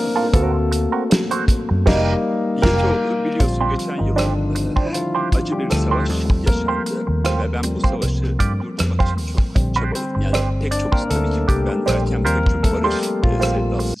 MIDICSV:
0, 0, Header, 1, 7, 480
1, 0, Start_track
1, 0, Key_signature, -2, "major"
1, 0, Tempo, 769231
1, 212, Time_signature, 4, 2, 24, 8
1, 8700, End_track
2, 0, Start_track
2, 0, Title_t, "Clean electric guitar"
2, 0, Program_c, 0, 27
2, 98, Note_on_c, 0, 69, 57
2, 103, Note_on_c, 0, 65, 54
2, 105, Note_on_c, 0, 58, 48
2, 163, Note_off_c, 0, 69, 0
2, 165, Note_off_c, 0, 65, 0
2, 166, Note_off_c, 0, 58, 0
2, 208, Note_on_c, 0, 60, 81
2, 213, Note_on_c, 0, 66, 81
2, 216, Note_on_c, 0, 70, 88
2, 330, Note_off_c, 0, 70, 0
2, 334, Note_off_c, 0, 66, 0
2, 343, Note_off_c, 0, 60, 0
2, 576, Note_on_c, 0, 70, 54
2, 578, Note_on_c, 0, 66, 48
2, 582, Note_on_c, 0, 60, 41
2, 641, Note_off_c, 0, 70, 0
2, 642, Note_off_c, 0, 66, 0
2, 643, Note_off_c, 0, 60, 0
2, 817, Note_on_c, 0, 72, 67
2, 820, Note_on_c, 0, 66, 64
2, 825, Note_on_c, 0, 60, 52
2, 898, Note_off_c, 0, 72, 0
2, 900, Note_off_c, 0, 66, 0
2, 902, Note_off_c, 0, 60, 0
2, 1160, Note_on_c, 0, 67, 85
2, 1163, Note_on_c, 0, 70, 91
2, 1166, Note_on_c, 0, 75, 87
2, 1328, Note_off_c, 0, 67, 0
2, 1331, Note_off_c, 0, 70, 0
2, 1332, Note_off_c, 0, 75, 0
2, 1637, Note_on_c, 0, 67, 78
2, 1643, Note_on_c, 0, 70, 80
2, 1645, Note_on_c, 0, 77, 81
2, 1806, Note_off_c, 0, 67, 0
2, 1810, Note_off_c, 0, 70, 0
2, 1811, Note_off_c, 0, 77, 0
2, 2250, Note_on_c, 0, 72, 61
2, 2252, Note_on_c, 0, 67, 61
2, 2255, Note_on_c, 0, 62, 51
2, 2332, Note_off_c, 0, 72, 0
2, 2334, Note_off_c, 0, 67, 0
2, 2335, Note_off_c, 0, 62, 0
2, 2597, Note_on_c, 0, 62, 66
2, 2603, Note_on_c, 0, 67, 65
2, 2606, Note_on_c, 0, 72, 78
2, 2695, Note_off_c, 0, 62, 0
2, 2698, Note_off_c, 0, 67, 0
2, 2700, Note_off_c, 0, 72, 0
2, 2970, Note_on_c, 0, 72, 51
2, 2972, Note_on_c, 0, 67, 44
2, 2976, Note_on_c, 0, 62, 44
2, 3035, Note_off_c, 0, 67, 0
2, 3035, Note_off_c, 0, 72, 0
2, 3038, Note_off_c, 0, 62, 0
2, 3211, Note_on_c, 0, 72, 61
2, 3217, Note_on_c, 0, 62, 50
2, 3217, Note_on_c, 0, 67, 57
2, 3293, Note_off_c, 0, 72, 0
2, 3295, Note_off_c, 0, 67, 0
2, 3296, Note_off_c, 0, 62, 0
2, 3689, Note_on_c, 0, 72, 59
2, 3693, Note_on_c, 0, 67, 55
2, 3696, Note_on_c, 0, 62, 54
2, 3772, Note_off_c, 0, 72, 0
2, 3773, Note_off_c, 0, 67, 0
2, 3775, Note_off_c, 0, 62, 0
2, 4170, Note_on_c, 0, 72, 63
2, 4173, Note_on_c, 0, 67, 61
2, 4176, Note_on_c, 0, 65, 53
2, 4252, Note_off_c, 0, 72, 0
2, 4254, Note_off_c, 0, 67, 0
2, 4255, Note_off_c, 0, 65, 0
2, 4521, Note_on_c, 0, 65, 64
2, 4525, Note_on_c, 0, 67, 60
2, 4529, Note_on_c, 0, 72, 66
2, 4617, Note_off_c, 0, 65, 0
2, 4619, Note_off_c, 0, 67, 0
2, 4621, Note_off_c, 0, 72, 0
2, 4890, Note_on_c, 0, 72, 53
2, 4895, Note_on_c, 0, 67, 50
2, 4898, Note_on_c, 0, 65, 41
2, 4955, Note_off_c, 0, 72, 0
2, 4958, Note_off_c, 0, 67, 0
2, 4959, Note_off_c, 0, 65, 0
2, 5236, Note_on_c, 0, 65, 47
2, 5241, Note_on_c, 0, 67, 45
2, 5242, Note_on_c, 0, 74, 55
2, 5314, Note_off_c, 0, 65, 0
2, 5317, Note_off_c, 0, 67, 0
2, 5317, Note_off_c, 0, 74, 0
2, 5610, Note_on_c, 0, 72, 71
2, 5615, Note_on_c, 0, 67, 65
2, 5617, Note_on_c, 0, 65, 57
2, 5693, Note_off_c, 0, 72, 0
2, 5695, Note_off_c, 0, 67, 0
2, 5696, Note_off_c, 0, 65, 0
2, 6090, Note_on_c, 0, 72, 71
2, 6094, Note_on_c, 0, 67, 64
2, 6097, Note_on_c, 0, 62, 55
2, 6191, Note_off_c, 0, 62, 0
2, 6195, Note_off_c, 0, 67, 0
2, 6195, Note_off_c, 0, 72, 0
2, 6447, Note_on_c, 0, 62, 65
2, 6449, Note_on_c, 0, 67, 62
2, 6453, Note_on_c, 0, 72, 70
2, 6541, Note_off_c, 0, 62, 0
2, 6543, Note_off_c, 0, 67, 0
2, 6544, Note_off_c, 0, 72, 0
2, 6814, Note_on_c, 0, 72, 52
2, 6815, Note_on_c, 0, 67, 46
2, 6818, Note_on_c, 0, 62, 40
2, 6878, Note_off_c, 0, 72, 0
2, 6879, Note_off_c, 0, 67, 0
2, 6880, Note_off_c, 0, 62, 0
2, 7162, Note_on_c, 0, 62, 48
2, 7167, Note_on_c, 0, 67, 49
2, 7172, Note_on_c, 0, 74, 54
2, 7239, Note_off_c, 0, 62, 0
2, 7241, Note_off_c, 0, 67, 0
2, 7243, Note_off_c, 0, 74, 0
2, 7400, Note_on_c, 0, 62, 60
2, 7404, Note_on_c, 0, 67, 76
2, 7408, Note_on_c, 0, 72, 76
2, 7499, Note_off_c, 0, 62, 0
2, 7500, Note_off_c, 0, 67, 0
2, 7502, Note_off_c, 0, 72, 0
2, 7642, Note_on_c, 0, 65, 52
2, 7645, Note_on_c, 0, 67, 50
2, 7649, Note_on_c, 0, 72, 59
2, 7719, Note_off_c, 0, 65, 0
2, 7720, Note_off_c, 0, 67, 0
2, 7722, Note_off_c, 0, 72, 0
2, 8012, Note_on_c, 0, 72, 70
2, 8015, Note_on_c, 0, 67, 55
2, 8018, Note_on_c, 0, 65, 54
2, 8096, Note_off_c, 0, 72, 0
2, 8097, Note_off_c, 0, 67, 0
2, 8099, Note_off_c, 0, 65, 0
2, 8360, Note_on_c, 0, 65, 60
2, 8365, Note_on_c, 0, 67, 61
2, 8367, Note_on_c, 0, 72, 68
2, 8459, Note_off_c, 0, 65, 0
2, 8462, Note_off_c, 0, 67, 0
2, 8463, Note_off_c, 0, 72, 0
2, 8700, End_track
3, 0, Start_track
3, 0, Title_t, "Tine electric piano"
3, 0, Program_c, 1, 4
3, 0, Control_c, 1, 64, 127
3, 0, Note_on_c, 1, 58, 72
3, 0, Note_on_c, 1, 60, 78
3, 0, Note_on_c, 1, 62, 81
3, 0, Note_on_c, 1, 70, 97
3, 0, Note_on_c, 1, 72, 100
3, 0, Note_on_c, 1, 74, 97
3, 189, Note_off_c, 1, 58, 0
3, 208, Note_on_c, 1, 69, 83
3, 210, Note_on_c, 1, 58, 57
3, 215, Note_off_c, 1, 60, 0
3, 215, Note_on_c, 1, 60, 53
3, 217, Note_on_c, 1, 66, 63
3, 219, Control_c, 1, 64, 0
3, 220, Note_on_c, 1, 57, 67
3, 224, Note_off_c, 1, 62, 0
3, 224, Note_off_c, 1, 70, 0
3, 225, Note_off_c, 1, 72, 0
3, 225, Note_off_c, 1, 74, 0
3, 316, Control_c, 1, 64, 127
3, 535, Note_off_c, 1, 58, 0
3, 538, Note_off_c, 1, 60, 0
3, 539, Note_off_c, 1, 66, 0
3, 1140, Note_off_c, 1, 69, 0
3, 1146, Note_off_c, 1, 57, 0
3, 1167, Note_on_c, 1, 55, 93
3, 1172, Note_on_c, 1, 58, 99
3, 1174, Control_c, 1, 64, 0
3, 1174, Note_on_c, 1, 63, 98
3, 1291, Control_c, 1, 64, 127
3, 1333, Note_off_c, 1, 55, 0
3, 1335, Note_off_c, 1, 58, 0
3, 1337, Note_off_c, 1, 63, 0
3, 1637, Note_on_c, 1, 70, 96
3, 1652, Note_on_c, 1, 58, 96
3, 1806, Note_off_c, 1, 70, 0
3, 1815, Note_off_c, 1, 58, 0
3, 2118, Note_on_c, 1, 65, 85
3, 2122, Note_on_c, 1, 50, 47
3, 2126, Note_on_c, 1, 55, 45
3, 2130, Note_on_c, 1, 60, 55
3, 2131, Control_c, 1, 64, 0
3, 2132, Note_on_c, 1, 53, 66
3, 2226, Control_c, 1, 64, 127
3, 2472, Note_off_c, 1, 53, 0
3, 2483, Note_on_c, 1, 63, 70
3, 2497, Note_on_c, 1, 51, 58
3, 2501, Note_off_c, 1, 65, 0
3, 2595, Note_on_c, 1, 62, 76
3, 2598, Note_off_c, 1, 51, 0
3, 2601, Note_off_c, 1, 50, 0
3, 2601, Note_off_c, 1, 63, 0
3, 2608, Note_on_c, 1, 50, 60
3, 2819, Note_off_c, 1, 55, 0
3, 2821, Note_off_c, 1, 60, 0
3, 3013, Note_off_c, 1, 62, 0
3, 3020, Note_off_c, 1, 50, 0
3, 3034, Note_on_c, 1, 64, 68
3, 3076, Note_on_c, 1, 65, 80
3, 3078, Note_off_c, 1, 64, 0
3, 3088, Note_on_c, 1, 53, 62
3, 3430, Note_off_c, 1, 53, 0
3, 3444, Note_on_c, 1, 67, 78
3, 3456, Note_on_c, 1, 55, 56
3, 3460, Note_off_c, 1, 65, 0
3, 3550, Note_off_c, 1, 67, 0
3, 3557, Note_off_c, 1, 55, 0
3, 3557, Note_on_c, 1, 69, 80
3, 3571, Note_on_c, 1, 57, 65
3, 3799, Note_on_c, 1, 53, 48
3, 3803, Note_on_c, 1, 55, 43
3, 3807, Note_on_c, 1, 60, 52
3, 3810, Control_c, 1, 64, 0
3, 3911, Control_c, 1, 64, 127
3, 4022, Note_off_c, 1, 57, 0
3, 4033, Note_on_c, 1, 70, 86
3, 4047, Note_on_c, 1, 58, 60
3, 4054, Note_off_c, 1, 69, 0
3, 4754, Note_off_c, 1, 53, 0
3, 4758, Note_off_c, 1, 55, 0
3, 4761, Note_off_c, 1, 60, 0
3, 4762, Note_on_c, 1, 53, 46
3, 4766, Note_on_c, 1, 55, 41
3, 4768, Note_on_c, 1, 60, 50
3, 4979, Note_off_c, 1, 53, 0
3, 4981, Note_off_c, 1, 55, 0
3, 4982, Note_off_c, 1, 60, 0
3, 5454, Note_off_c, 1, 70, 0
3, 5461, Note_off_c, 1, 58, 0
3, 5962, Note_on_c, 1, 50, 51
3, 5967, Note_on_c, 1, 55, 48
3, 5971, Note_on_c, 1, 60, 56
3, 5973, Control_c, 1, 64, 0
3, 6092, Control_c, 1, 64, 127
3, 6207, Note_off_c, 1, 60, 0
3, 6209, Note_on_c, 1, 72, 84
3, 6214, Note_on_c, 1, 60, 69
3, 6665, Note_off_c, 1, 60, 0
3, 6684, Note_on_c, 1, 74, 97
3, 6691, Note_on_c, 1, 62, 77
3, 6702, Note_off_c, 1, 72, 0
3, 6805, Note_off_c, 1, 74, 0
3, 6809, Note_off_c, 1, 62, 0
3, 6816, Note_on_c, 1, 70, 88
3, 6821, Note_on_c, 1, 58, 70
3, 6921, Note_off_c, 1, 58, 0
3, 6928, Note_on_c, 1, 69, 92
3, 6929, Note_off_c, 1, 70, 0
3, 6933, Note_on_c, 1, 57, 68
3, 7035, Note_off_c, 1, 69, 0
3, 7039, Note_off_c, 1, 57, 0
3, 7164, Note_off_c, 1, 55, 0
3, 7164, Note_on_c, 1, 67, 84
3, 7172, Note_on_c, 1, 55, 72
3, 7620, Note_off_c, 1, 50, 0
3, 7621, Note_off_c, 1, 67, 0
3, 7625, Note_off_c, 1, 55, 0
3, 7644, Note_on_c, 1, 53, 48
3, 7644, Note_on_c, 1, 70, 89
3, 7647, Note_on_c, 1, 55, 43
3, 7651, Note_on_c, 1, 60, 59
3, 7652, Note_on_c, 1, 58, 65
3, 7655, Control_c, 1, 64, 0
3, 7754, Control_c, 1, 64, 127
3, 7869, Note_off_c, 1, 70, 0
3, 7873, Note_off_c, 1, 58, 0
3, 7882, Note_on_c, 1, 69, 87
3, 7890, Note_on_c, 1, 57, 72
3, 7972, Note_off_c, 1, 53, 0
3, 7974, Note_off_c, 1, 55, 0
3, 7976, Note_off_c, 1, 60, 0
3, 8005, Note_off_c, 1, 69, 0
3, 8009, Note_off_c, 1, 57, 0
3, 8012, Note_on_c, 1, 67, 82
3, 8022, Note_on_c, 1, 55, 65
3, 8238, Note_off_c, 1, 67, 0
3, 8243, Note_off_c, 1, 55, 0
3, 8258, Note_on_c, 1, 65, 80
3, 8265, Note_on_c, 1, 53, 65
3, 8700, Note_off_c, 1, 53, 0
3, 8700, Note_off_c, 1, 65, 0
3, 8700, End_track
4, 0, Start_track
4, 0, Title_t, "Fingered electric bass"
4, 0, Program_c, 2, 33
4, 213, Note_on_c, 2, 38, 98
4, 536, Note_off_c, 2, 38, 0
4, 1066, Note_on_c, 2, 42, 87
4, 1159, Note_off_c, 2, 42, 0
4, 1169, Note_on_c, 2, 29, 101
4, 1334, Note_off_c, 2, 29, 0
4, 1649, Note_on_c, 2, 29, 100
4, 1813, Note_off_c, 2, 29, 0
4, 2125, Note_on_c, 2, 34, 90
4, 2335, Note_off_c, 2, 34, 0
4, 2500, Note_on_c, 2, 31, 79
4, 2918, Note_off_c, 2, 31, 0
4, 3569, Note_on_c, 2, 38, 81
4, 3809, Note_off_c, 2, 38, 0
4, 3809, Note_on_c, 2, 39, 90
4, 4229, Note_off_c, 2, 39, 0
4, 4421, Note_on_c, 2, 39, 74
4, 4840, Note_off_c, 2, 39, 0
4, 5012, Note_on_c, 2, 36, 84
4, 5220, Note_off_c, 2, 36, 0
4, 5244, Note_on_c, 2, 43, 78
4, 5358, Note_off_c, 2, 43, 0
4, 5492, Note_on_c, 2, 41, 84
4, 5732, Note_off_c, 2, 41, 0
4, 5732, Note_on_c, 2, 39, 78
4, 5843, Note_off_c, 2, 39, 0
4, 5967, Note_on_c, 2, 34, 93
4, 6177, Note_off_c, 2, 34, 0
4, 6342, Note_on_c, 2, 31, 90
4, 6761, Note_off_c, 2, 31, 0
4, 6931, Note_on_c, 2, 38, 81
4, 7140, Note_off_c, 2, 38, 0
4, 7171, Note_on_c, 2, 36, 73
4, 7283, Note_off_c, 2, 36, 0
4, 7412, Note_on_c, 2, 34, 82
4, 7651, Note_off_c, 2, 34, 0
4, 7651, Note_on_c, 2, 39, 98
4, 8072, Note_off_c, 2, 39, 0
4, 8261, Note_on_c, 2, 34, 80
4, 8682, Note_off_c, 2, 34, 0
4, 8700, End_track
5, 0, Start_track
5, 0, Title_t, "Muted clean electric guitar strokes"
5, 338, Note_on_c, 9, 29, 38
5, 400, Note_off_c, 9, 29, 0
5, 445, Note_on_c, 9, 29, 40
5, 508, Note_off_c, 9, 29, 0
5, 688, Note_on_c, 9, 29, 42
5, 750, Note_off_c, 9, 29, 0
5, 931, Note_on_c, 9, 29, 38
5, 993, Note_off_c, 9, 29, 0
5, 1053, Note_on_c, 9, 29, 46
5, 1116, Note_off_c, 9, 29, 0
5, 2122, Note_on_c, 9, 29, 30
5, 2185, Note_off_c, 9, 29, 0
5, 2363, Note_on_c, 9, 29, 38
5, 2426, Note_off_c, 9, 29, 0
5, 2490, Note_on_c, 9, 29, 34
5, 2552, Note_off_c, 9, 29, 0
5, 2840, Note_on_c, 9, 29, 34
5, 2902, Note_off_c, 9, 29, 0
5, 3084, Note_on_c, 9, 29, 34
5, 3146, Note_off_c, 9, 29, 0
5, 3320, Note_on_c, 9, 29, 36
5, 3383, Note_off_c, 9, 29, 0
5, 3448, Note_on_c, 9, 29, 43
5, 3511, Note_off_c, 9, 29, 0
5, 3559, Note_on_c, 9, 29, 32
5, 3622, Note_off_c, 9, 29, 0
5, 3804, Note_on_c, 9, 29, 31
5, 3866, Note_off_c, 9, 29, 0
5, 3933, Note_on_c, 9, 29, 38
5, 3995, Note_off_c, 9, 29, 0
5, 4041, Note_on_c, 9, 29, 35
5, 4104, Note_off_c, 9, 29, 0
5, 4281, Note_on_c, 9, 29, 38
5, 4344, Note_off_c, 9, 29, 0
5, 4412, Note_on_c, 9, 29, 30
5, 4474, Note_off_c, 9, 29, 0
5, 4764, Note_on_c, 9, 29, 37
5, 4827, Note_off_c, 9, 29, 0
5, 5003, Note_on_c, 9, 29, 39
5, 5065, Note_off_c, 9, 29, 0
5, 5367, Note_on_c, 9, 29, 38
5, 5429, Note_off_c, 9, 29, 0
5, 5480, Note_on_c, 9, 29, 35
5, 5542, Note_off_c, 9, 29, 0
5, 5726, Note_on_c, 9, 29, 35
5, 5788, Note_off_c, 9, 29, 0
5, 5850, Note_on_c, 9, 29, 46
5, 5912, Note_off_c, 9, 29, 0
5, 5962, Note_on_c, 9, 29, 36
5, 6024, Note_off_c, 9, 29, 0
5, 6203, Note_on_c, 9, 29, 32
5, 6265, Note_off_c, 9, 29, 0
5, 6333, Note_on_c, 9, 29, 29
5, 6395, Note_off_c, 9, 29, 0
5, 6684, Note_on_c, 9, 29, 30
5, 6746, Note_off_c, 9, 29, 0
5, 6923, Note_on_c, 9, 29, 29
5, 6986, Note_off_c, 9, 29, 0
5, 7294, Note_on_c, 9, 29, 41
5, 7357, Note_off_c, 9, 29, 0
5, 7778, Note_on_c, 9, 29, 34
5, 7840, Note_off_c, 9, 29, 0
5, 7885, Note_on_c, 9, 29, 36
5, 7947, Note_off_c, 9, 29, 0
5, 8254, Note_on_c, 9, 29, 39
5, 8316, Note_off_c, 9, 29, 0
5, 8604, Note_on_c, 9, 29, 35
5, 8666, Note_off_c, 9, 29, 0
5, 8700, End_track
6, 0, Start_track
6, 0, Title_t, "Muted fingered electric bass strokes"
6, 926, Note_on_c, 9, 29, 49
6, 989, Note_off_c, 9, 29, 0
6, 8700, End_track
7, 0, Start_track
7, 0, Title_t, "Drums"
7, 210, Note_on_c, 9, 36, 106
7, 210, Note_on_c, 9, 42, 95
7, 272, Note_off_c, 9, 36, 0
7, 273, Note_off_c, 9, 42, 0
7, 452, Note_on_c, 9, 42, 64
7, 514, Note_off_c, 9, 42, 0
7, 693, Note_on_c, 9, 42, 83
7, 701, Note_on_c, 9, 38, 113
7, 756, Note_off_c, 9, 42, 0
7, 763, Note_off_c, 9, 38, 0
7, 819, Note_on_c, 9, 42, 52
7, 881, Note_off_c, 9, 42, 0
7, 924, Note_on_c, 9, 36, 90
7, 927, Note_on_c, 9, 42, 76
7, 987, Note_off_c, 9, 36, 0
7, 989, Note_off_c, 9, 42, 0
7, 1167, Note_on_c, 9, 36, 100
7, 1168, Note_on_c, 9, 49, 81
7, 1177, Note_on_c, 9, 38, 91
7, 1229, Note_off_c, 9, 36, 0
7, 1230, Note_off_c, 9, 49, 0
7, 1240, Note_off_c, 9, 38, 0
7, 1643, Note_on_c, 9, 49, 76
7, 1644, Note_on_c, 9, 36, 105
7, 1652, Note_on_c, 9, 38, 100
7, 1705, Note_off_c, 9, 49, 0
7, 1707, Note_off_c, 9, 36, 0
7, 1714, Note_off_c, 9, 38, 0
7, 2122, Note_on_c, 9, 42, 88
7, 2123, Note_on_c, 9, 36, 97
7, 2184, Note_off_c, 9, 42, 0
7, 2186, Note_off_c, 9, 36, 0
7, 2366, Note_on_c, 9, 42, 55
7, 2428, Note_off_c, 9, 42, 0
7, 2608, Note_on_c, 9, 42, 66
7, 2615, Note_on_c, 9, 37, 96
7, 2671, Note_off_c, 9, 42, 0
7, 2678, Note_off_c, 9, 37, 0
7, 2844, Note_on_c, 9, 42, 64
7, 2906, Note_off_c, 9, 42, 0
7, 2974, Note_on_c, 9, 36, 86
7, 3036, Note_off_c, 9, 36, 0
7, 3085, Note_on_c, 9, 42, 75
7, 3148, Note_off_c, 9, 42, 0
7, 3321, Note_on_c, 9, 36, 88
7, 3323, Note_on_c, 9, 42, 61
7, 3384, Note_off_c, 9, 36, 0
7, 3386, Note_off_c, 9, 42, 0
7, 3561, Note_on_c, 9, 42, 72
7, 3570, Note_on_c, 9, 37, 93
7, 3624, Note_off_c, 9, 42, 0
7, 3633, Note_off_c, 9, 37, 0
7, 3803, Note_on_c, 9, 46, 41
7, 3866, Note_off_c, 9, 46, 0
7, 3930, Note_on_c, 9, 36, 83
7, 3992, Note_off_c, 9, 36, 0
7, 4039, Note_on_c, 9, 42, 84
7, 4041, Note_on_c, 9, 36, 102
7, 4101, Note_off_c, 9, 42, 0
7, 4103, Note_off_c, 9, 36, 0
7, 4283, Note_on_c, 9, 42, 54
7, 4345, Note_off_c, 9, 42, 0
7, 4523, Note_on_c, 9, 42, 66
7, 4530, Note_on_c, 9, 37, 95
7, 4585, Note_off_c, 9, 42, 0
7, 4592, Note_off_c, 9, 37, 0
7, 4762, Note_on_c, 9, 42, 64
7, 4824, Note_off_c, 9, 42, 0
7, 4893, Note_on_c, 9, 36, 82
7, 4955, Note_off_c, 9, 36, 0
7, 5004, Note_on_c, 9, 42, 70
7, 5066, Note_off_c, 9, 42, 0
7, 5140, Note_on_c, 9, 37, 27
7, 5203, Note_off_c, 9, 37, 0
7, 5242, Note_on_c, 9, 36, 84
7, 5243, Note_on_c, 9, 42, 64
7, 5305, Note_off_c, 9, 36, 0
7, 5306, Note_off_c, 9, 42, 0
7, 5483, Note_on_c, 9, 42, 76
7, 5492, Note_on_c, 9, 37, 88
7, 5545, Note_off_c, 9, 42, 0
7, 5554, Note_off_c, 9, 37, 0
7, 5617, Note_on_c, 9, 36, 79
7, 5680, Note_off_c, 9, 36, 0
7, 5728, Note_on_c, 9, 46, 39
7, 5791, Note_off_c, 9, 46, 0
7, 5855, Note_on_c, 9, 36, 82
7, 5866, Note_on_c, 9, 37, 35
7, 5917, Note_off_c, 9, 36, 0
7, 5929, Note_off_c, 9, 37, 0
7, 5965, Note_on_c, 9, 36, 100
7, 5966, Note_on_c, 9, 42, 83
7, 6027, Note_off_c, 9, 36, 0
7, 6028, Note_off_c, 9, 42, 0
7, 6209, Note_on_c, 9, 42, 56
7, 6272, Note_off_c, 9, 42, 0
7, 6452, Note_on_c, 9, 42, 71
7, 6459, Note_on_c, 9, 37, 100
7, 6514, Note_off_c, 9, 42, 0
7, 6521, Note_off_c, 9, 37, 0
7, 6687, Note_on_c, 9, 42, 64
7, 6749, Note_off_c, 9, 42, 0
7, 6817, Note_on_c, 9, 36, 87
7, 6880, Note_off_c, 9, 36, 0
7, 6930, Note_on_c, 9, 42, 74
7, 6992, Note_off_c, 9, 42, 0
7, 7069, Note_on_c, 9, 37, 28
7, 7132, Note_off_c, 9, 37, 0
7, 7168, Note_on_c, 9, 36, 83
7, 7173, Note_on_c, 9, 42, 62
7, 7230, Note_off_c, 9, 36, 0
7, 7236, Note_off_c, 9, 42, 0
7, 7411, Note_on_c, 9, 42, 81
7, 7420, Note_on_c, 9, 37, 90
7, 7473, Note_off_c, 9, 42, 0
7, 7482, Note_off_c, 9, 37, 0
7, 7653, Note_on_c, 9, 42, 52
7, 7716, Note_off_c, 9, 42, 0
7, 7778, Note_on_c, 9, 36, 85
7, 7840, Note_off_c, 9, 36, 0
7, 7888, Note_on_c, 9, 36, 97
7, 7888, Note_on_c, 9, 42, 87
7, 7950, Note_off_c, 9, 36, 0
7, 7950, Note_off_c, 9, 42, 0
7, 8130, Note_on_c, 9, 42, 57
7, 8192, Note_off_c, 9, 42, 0
7, 8259, Note_on_c, 9, 36, 82
7, 8321, Note_off_c, 9, 36, 0
7, 8375, Note_on_c, 9, 42, 70
7, 8382, Note_on_c, 9, 37, 100
7, 8437, Note_off_c, 9, 42, 0
7, 8444, Note_off_c, 9, 37, 0
7, 8610, Note_on_c, 9, 46, 48
7, 8673, Note_off_c, 9, 46, 0
7, 8700, End_track
0, 0, End_of_file